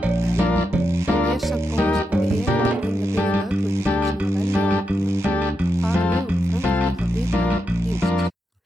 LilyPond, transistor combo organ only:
\new Staff \with { instrumentName = "Transistor combo organ" } { \time 4/4 \key g \minor \tempo 4 = 173 r4 <d' f' bes'>8 r4. <d' f' bes'>8 r8 | r4 <ees' g' bes'>8 r4. <d' g' bes'>8 r8 | r4 <d' g' a'>8 r4. <d' g' a'>8 r8 | r4 <d' g' a'>8 r4. <d' g' a'>8 r8 |
r4 <c' f' a'>8 r4. <c' f' a'>8 r8 | r4 <d' f' bes'>8 r4. <d' f' bes'>8 r8 | }